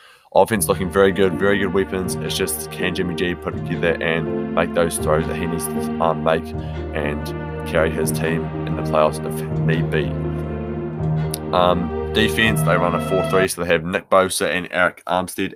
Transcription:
0.54 1.28 D#2 soft
0.54 3.48 A#3 soft
0.54 2.00 D4 soft
1.31 2.01 A#3 soft
1.31 2.01 D4 soft
1.31 2.02 F4 soft
2.05 2.77 D#2 soft
2.05 3.53 G4 soft
2.79 3.48 A#3 soft
2.79 3.48 D#4 soft
2.79 3.48 G4 soft
3.52 4.23 D#2 soft
3.52 4.99 A3 soft
3.52 4.96 F4 soft
4.25 4.95 C4 soft
4.25 4.95 F4 soft
4.25 4.96 A4 soft
4.98 5.73 D#2 soft
4.98 6.30 A#3 soft
4.98 6.32 G4 soft
5.75 6.49 A#3 soft
5.75 6.49 G4 soft
5.75 6.49 A#4 soft
6.52 12.41 D#2 soft
6.52 8.00 D#2 soft
6.52 8.01 D#3 soft
6.52 9.46 A#3 soft
6.52 7.99 D4 soft
6.77 8.06 D4 soft
6.77 7.18 F4 soft
7.02 7.43 D4 soft
7.02 7.52 A#4 soft
7.27 7.68 F4 soft
7.27 8.06 D5 soft
7.53 7.93 A#4 soft
7.53 8.51 A#4 soft
7.78 8.06 F4 soft
7.78 8.03 F4 soft
8.02 9.47 D#2 soft
8.02 9.49 D#3 soft
8.02 9.46 G4 soft
8.27 9.53 D#4 soft
8.27 8.67 G4 soft
8.52 8.92 D#4 soft
8.52 8.99 A#4 soft
8.77 9.17 G4 soft
8.77 9.53 D#5 soft
9.00 9.53 A#4 soft
9.00 9.41 A#4 soft
9.25 9.53 G4 soft
9.25 9.51 G4 soft
9.50 10.94 D#2 soft
9.50 10.97 D#3 soft
9.50 10.94 A3 soft
9.50 10.94 F4 soft
9.74 11.00 C4 soft
9.74 10.14 F4 soft
9.99 10.39 C4 soft
9.99 10.48 A4 soft
10.24 10.64 F4 soft
10.24 11.01 C5 soft
10.49 11.01 A4 soft
10.49 10.89 A4 soft
10.73 11.01 F4 soft
10.73 10.99 F4 soft
10.98 12.41 D#2 soft
10.98 12.43 D#3 soft
10.98 13.45 A#3 soft
10.98 12.41 G4 soft
11.22 13.45 A#3 soft
11.22 11.62 G4 soft
11.47 11.86 A#3 soft
11.47 11.95 A#4 soft
11.71 12.19 G4 soft
11.71 12.11 G4 soft
11.96 12.92 A#4 soft
11.96 12.35 A#4 soft
12.21 13.45 G4 soft
12.21 12.45 G4 soft
12.44 13.45 D#2 soft
12.44 13.45 D#3 soft
12.44 13.45 E5 medium
12.69 13.45 C4 soft
12.69 13.08 E5 soft
12.93 13.33 C4 soft
12.93 13.40 A#4 soft
13.17 13.45 C5 soft
13.17 13.45 E5 soft
13.42 13.45 A#4 soft

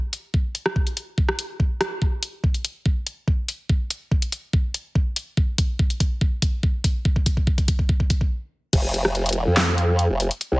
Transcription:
0.13 closed hi-hat medium
0.34 kick loud
0.55 closed hi-hat medium
0.66 cross-stick medium
0.76 kick loud
0.87 closed hi-hat soft
0.97 closed hi-hat medium
1.18 kick loud
1.29 cross-stick medium
1.39 closed hi-hat medium
1.60 kick loud
1.81 cross-stick medium
1.81 closed hi-hat medium
2.02 kick loud
2.23 closed hi-hat medium
2.44 kick loud
2.54 closed hi-hat soft
2.65 closed hi-hat medium
2.86 kick loud
3.07 closed hi-hat medium
3.28 kick loud
3.48 open hi-hat medium
3.69 kick loud
3.90 closed hi-hat medium
4.11 kick loud
4.22 closed hi-hat soft
4.32 closed hi-hat medium
4.53 kick loud
4.74 closed hi-hat medium
4.95 kick loud
5.16 open hi-hat loud
5.37 kick loud
5.58 kick loud
5.58 closed hi-hat medium
5.79 kick loud
5.90 closed hi-hat soft
6.00 kick loud
6.00 closed hi-hat medium
6.21 kick loud
6.42 kick loud
6.42 closed hi-hat medium
6.63 kick loud
6.84 kick loud
6.84 open hi-hat loud
7.05 kick loud
7.16 kick medium
7.26 kick loud
7.26 closed hi-hat medium
7.37 kick medium
7.47 kick loud
7.58 kick medium
7.58 closed hi-hat soft
7.68 kick loud
7.68 closed hi-hat medium
7.79 kick medium
7.89 kick loud
8.00 kick medium
8.10 kick loud
8.10 closed hi-hat medium
8.21 kick medium
8.73 9.03 F1 loud
8.73 kick loud
8.73 closed hi-hat medium
8.73 crash loud
8.94 closed hi-hat medium
9.05 9.45 F1 loud
9.05 cross-stick soft
9.15 closed hi-hat medium
9.26 closed hi-hat medium
9.29 closed hi-hat medium
9.33 closed hi-hat medium
9.47 10.08 F2 loud
9.57 cross-stick medium
9.57 snare loud
9.57 clap loud
9.57 closed hi-hat medium
9.78 closed hi-hat medium
9.99 closed hi-hat medium
10.10 10.29 F1 loud
10.20 open hi-hat medium
10.31 closed hi-hat soft
10.41 closed hi-hat medium
10.52 10.59 C2 loud

